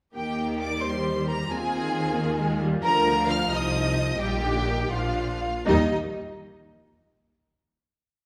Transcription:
0.15 D#2 D#3 A#3 D#4 G4 G5
0.61 D5 D6
0.84 G3 G4 C5 C6
1.28 A#4 A#5
1.50 D#2 D#3 C4 F4 G#4 G#5
2.17 A#3
2.39 G#3
2.61 G3
2.83 D2 D3 F3 F4 A#4 A#5
3.28 F5 F6
3.50 C2 C3 D#4 D#5 D#6
4.18 A#1 A#2 G3 D#4 G4 G5
4.43 D3
4.67 D#3
4.91 A#1 A#2 F3 D4 F4 F5
5.66 D#2 D#3 G3 D#4 D#5

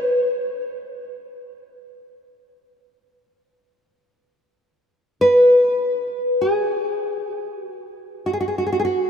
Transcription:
Already playing: B4
5.21 B4
6.41 G#4
7.64 F#4
8.26 F#4
8.33 G#4
8.41 F#4
8.48 G#4
8.58 F#4
8.67 G#4
8.73 F#4
8.80 G#4
8.85 F#4

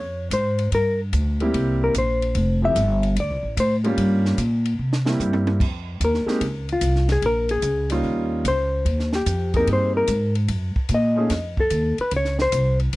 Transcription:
Already playing: F2 C#5
0.30 G#2 C5, kick, hi-hat pedal, ride
0.59 ride
0.72 G2 A#4, kick, ride
1.13 D2, kick, hi-hat pedal, ride
1.40 G3 A#3 C4 E4 G4, ride
1.54 C2, kick, ride
1.84 A#4
1.94 A#1 C5, kick, hi-hat pedal, ride
2.22 ride
2.35 F1, kick, ride
2.62 F3 A3 C4 E4 G4 E5
2.75 G1, kick, hi-hat pedal, ride
3.03 ride
3.16 D2, kick, ride
3.20 D5
3.30 C2
3.43 A1
3.57 A2 C5, kick, hi-hat pedal, ride
3.84 G3 A#3 C#4 F4 G4, ride
3.97 G2, kick, ride
4.25 snare
4.38 A#2, kick, hi-hat pedal, ride
4.65 ride
4.79 C3
4.93 snare
5.05 G3 A#3 C4 E4 G4, snare
5.19 G2, hi-hat pedal, high tom
5.33 high tom
5.47 high tom
5.60 F2, kick, crash
6.00 D#2, kick, hi-hat pedal, ride
6.05 A#4
6.14 snare
6.26 G#3 A#3 C4 D#4 G4, muted upright bass stroke, snare
6.41 C#2, kick, ride
6.69 F4, ride
6.81 C2, kick, hi-hat pedal, ride
6.96 snare
7.09 G#4, snare, ride
7.22 A#1 A#4, kick, ride
7.49 G#4, ride
7.62 C#2, kick, hi-hat pedal, ride
7.90 G3 A#3 C#4 D#4 F4, ride
8.03 D#2, kick
8.45 C#2 C5, kick, hi-hat pedal, ride
8.85 D#2, kick, ride
8.99 snare
9.13 G4, snare
9.26 F2, kick, hi-hat pedal, ride
9.54 A#3 C4 D#4 G4 G#4 A#4, kick, ride
9.67 G2, kick, ride
9.73 C5
9.97 A#4
10.07 G#2, kick, hi-hat pedal, ride
10.35 ride
10.48 F#2, kick, ride
10.76 muted upright bass stroke, kick
10.89 A#2, kick, hi-hat pedal, ride
10.94 D#5
11.16 A3 C#4 D#4 F4 G#4
11.30 F2, kick, snare, ride
11.57 A4, kick
11.70 D#2, kick, hi-hat pedal, ride
11.98 B4, muted upright bass stroke, ride
12.11 C#2, kick, ride
12.16 C#5
12.25 snare
12.39 C5, snare
12.52 C2, kick, hi-hat pedal, ride
12.80 ride
12.93 ride

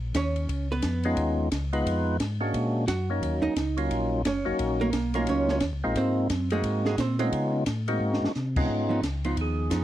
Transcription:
Already playing: A#1
0.14 D#2 C#4 C#5, kick, snare, hi-hat pedal, ride
0.36 ride
0.49 C#2, kick, ride
0.72 B3 B4
0.82 F2, kick, snare, hi-hat pedal, ride
1.03 G#3 B3 C#4 D#4 F4, ride
1.17 D#2, kick, ride
1.52 C#2, kick, snare, hi-hat pedal, ride
1.73 G#3 B3 D#4 F4 B4, ride
1.86 F2, kick, ride
2.20 G#2, kick, snare, hi-hat pedal, ride
2.40 G#3 A#3 C#4 D4 F#4
2.54 A#2, kick, ride
2.88 F#2 F#4 F#5, kick, snare, hi-hat pedal, ride
3.10 F#3 A#3 C#4 D#4
3.22 D#2, kick, ride
3.42 D#2 D#4 D#5
3.56 C#2, kick, snare, hi-hat pedal, ride
3.77 F#3 A#3 C#4 D#4 F4, ride
3.91 A#1, kick, ride
4.25 F#1 C#4 C#5, kick, snare, hi-hat pedal, ride
4.45 F#1 F#3 A#3 C#4 D#4 F#4
4.59 A#1, kick, ride
4.81 A#3 A#4
4.93 B1, kick, snare, hi-hat pedal, ride
5.14 F#3 A#3 C#4 D#4 F4 A#4, ride
5.27 C#2 C#4 C#5, kick, ride
5.48 C#4 C#5, snare
5.60 D#2, kick, snare, hi-hat pedal, ride
5.73 C#2
5.84 A#1 G#3 A#3 C4 D#4 F4
5.95 G#2 C4 C5, kick, ride
6.30 F#2, kick, snare, hi-hat pedal, ride
6.50 G#3 A#3 C4 D#4 F#4 G#4, ride
6.64 G#2, kick, ride
6.85 G#3 G#4, snare
6.98 A#2 C4 C5, kick, snare, hi-hat pedal, ride
7.19 G#3 B3 C4 C#4 D#4 F4 C5, ride
7.32 C#3, kick, ride
7.66 A2, kick, snare, hi-hat pedal, ride
7.88 G#3 A#3 C4 D#4 F#4, ride
8.00 G#2
8.13 snare
8.22 G#2, snare
8.35 C3, snare, hi-hat pedal
8.56 G#3 B3 C#4 D#4 F4, kick, crash
8.69 G#2, kick
8.89 F3 B3 D#4
9.03 C#2, kick, snare, hi-hat pedal, ride
9.24 F3 B3 D#4 F4, ride
9.37 D#2, kick, ride
9.41 G#4
9.70 F2 F3 B3 D#4, kick, snare, hi-hat pedal, ride

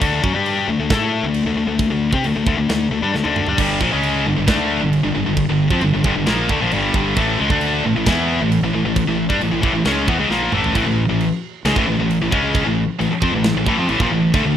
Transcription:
0.00 D2 D3 A3 D4, kick, crash
0.22 F#2 F#3 C#4, kick
0.34 G2 G3 D4 G4
0.46 crash
0.68 D2 D3 A3
0.79 D2 D3 A3
0.90 A2 A3 E4 A4, kick, snare, crash
1.23 D2 D3 A3
1.34 crash
1.45 D2 D3 A3
1.56 D2 D3 A3
1.67 D2 D3 A3
1.79 kick, crash
1.90 D2 D3 A3
2.13 C3 C4 G4, kick
2.24 D2 D3 A3, crash
2.36 D2 D3 A3
2.46 D2 D3 A3, kick
2.57 D2 D3 A3
2.69 D2 D3 A3, snare, crash
2.91 D2 D3 A3
3.02 G2 G3 D4
3.13 D2 D3 A3, snare
3.24 D2 D3 A3 D4, high tom
3.36 mid tom
3.47 G2 G3 D4, floor tom
3.58 G1 G2 D3 G3, kick, crash
3.81 A#1 A#2 F3, kick
3.93 C#2 C#3 G#3 C#4
4.03 crash
4.26 G1 G2 D3
4.37 G1 G2 D3
4.47 D2 D3 A3 D4, kick, snare, crash
4.81 G1 G2 D3
4.93 crash
5.03 G1 G2 D3
5.14 G1 G2 D3
5.26 G1 G2 D3
5.37 kick, crash
5.49 G1 G2 D3
5.71 F2 F3 C4, kick
5.81 G1 G2 D3, crash
5.93 G1 G2 D3
6.04 G1 G2 D3, kick
6.16 G1 G2 D3
6.26 A#1 A#2 F3 A#3, snare, crash
6.49 D2 D3 A3, kick
6.61 A#1 A#2 F3
6.72 G1 G2 D3 G3, crash
6.94 G1 G2 D3 G3, kick
7.16 A1 A2 E3 A3, kick, crash
7.39 C#2 C#3 G#3
7.50 D2 D3 A3 D4, kick
7.61 crash
7.84 A1 A2 E3
7.96 A1 A2 E3
8.06 E2 E3 B3 E4, kick, snare, crash
8.41 A1 A2 E3
8.52 crash
8.62 A1 A2 E3
8.74 A1 A2 E3
8.85 A1 A2 E3
8.96 kick, crash
9.07 A1 A2 E3
9.29 G2 G3 D4, kick
9.40 A1 A2 E3, crash
9.52 A1 A2 E3
9.62 A1 A2 E3, kick
9.73 A1 A2 E3
9.85 C#2 C#3 G#3 C#4, snare, crash
10.07 E2 E3 B3, kick
10.19 C#2 C#3 G#3
10.30 A#1 A#2 F3 A#3, snare
10.52 A1 A2 E3 A3, mid tom
10.64 floor tom
10.74 A1 A2 E3, kick, crash
10.86 A1 A2 E3
11.09 A1 A2 E3
11.21 crash
11.65 C#2 C#3 G#3, snare, crash
11.76 A1 A2 E3, kick
11.88 A1 A2 E3
11.99 A1 A2 E3
12.11 crash
12.22 A1 A2 E3
12.31 C#2 C#3 G#3 C#4, kick
12.55 kick, crash
12.65 A1 A2 E3
12.99 A1 A2 E3, crash
13.11 muted fingered electric bass stroke, muted distorted electric guitar stroke
13.22 F2 F3 C4, kick
13.33 A1 A2 E3
13.44 snare, crash
13.55 A1 A2 E3
13.66 A1 A2 E3, kick
13.77 F2 F3 C4
13.89 A1 A2 E3, crash
14.00 A#1 A#2 F3, kick
14.11 A1 A2 E3
14.34 D2 D3 A3, kick, crash
14.45 D2 D3 A3

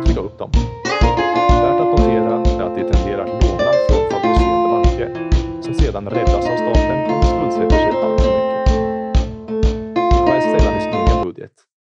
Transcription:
0.06 A#2, kick
0.54 A#2 A#4, kick
0.85 D4 G#4 C5
1.01 A#2 F4 A#4, kick
1.17 F4 G#4
1.34 D4 F4
1.49 A#2 D4, kick
1.81 D4
1.97 F2 A3 C4, kick
2.29 C4
2.45 F2 C4, kick
2.78 C4
2.93 F2 F4, kick
3.27 C4
3.41 F2 F4, kick
3.59 D5
3.73 C4 C5
3.89 F2 A4, kick
4.10 G4
4.23 A3 F4
4.36 F2 F4, kick
4.69 C4
4.83 C3, kick
5.15 E3
5.32 C3 E3, kick
5.64 E3
5.78 F2, kick
6.10 C4
6.14 F4
6.25 F2 C4, kick
6.45 D#4
6.58 A3
6.73 F2 D#4, kick
7.05 A3 F4
7.22 F2 C4, kick
7.55 A3
7.70 F2 D#4, kick
7.91 C4
8.02 A3
8.18 F2, kick
8.24 C4
8.66 F2 A3, kick
9.15 F2, kick
9.48 A3
9.63 F2, kick
9.96 F4
10.11 F2 C4, kick
10.26 D#4
10.44 A3
10.59 F2 D#4, kick
10.91 A3 F4
11.06 F2 C4, kick

